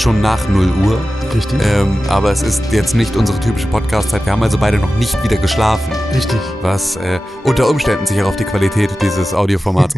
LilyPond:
<<
  \new Staff \with { instrumentName = "Grand piano" } { \time 4/4 \key c \mixolydian \tempo 4 = 77 d''2.~ d''8 r8 | r2 r8 d''8 e''8 d''8 | c''4 r8 bes'8 d''4. c''8 | }
  \new Staff \with { instrumentName = "String section" } { \time 4/4 \key c \mixolydian <c'' d'' g'' e'''>1 | <c'' d'' g'' d'''>1 | <g bes d' a''>1 | }
  \new Staff \with { instrumentName = "Clean electric guitar" } { \time 4/4 \key c \mixolydian <c c' d' g'>16 c'16 g'16 d'16 c'16 d'16 g'16 c'16 c16 c'16 g'16 d'16 c'16 d'16 g'16 c'16 | <c g'>8 c'8 d'8 c'8 g'8 c'16 d'16 c'8 d'8 | r1 | }
  \new Staff \with { instrumentName = "Grand piano" } { \time 4/4 \key c \mixolydian <g, c' d'>8 c'8 g8 c'8 g8 c'8 d'8 c'8 | <d g c'>8 r2. r8 | g8 d'8 g8 d'8 g8 d'8 g8 d'8 | }
  \new Staff \with { instrumentName = "Tine electric piano" } { \clef bass \time 4/4 \key c \mixolydian c,2 c,4. bes,,8 | c,4. c,8. r16 d,4. | r1 | }
  \new DrumStaff \with { instrumentName = "Drums" } \drummode { \time 4/4 <bd tomfh>8. tomfh16 ss8 tomfh8 <bd sn>8 sn8 sn16 sn16 sn16 sn16 | <cymc bd tomfh>8. tomfh16 sn4 tomfh8 bd16 tomfh16 sn16 sn16 sn16 sn16 | r4 r4 r4 r4 | }
>>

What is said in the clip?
schon nach 0 Uhr. richtig, Ähm, aber es ist jetzt nicht unsere typische Podcast-Zeit. Wir haben also beide noch nicht wieder geschlafen. richtig. Was äh, unter Umständen sich auch auf die Qualität dieses Audioformats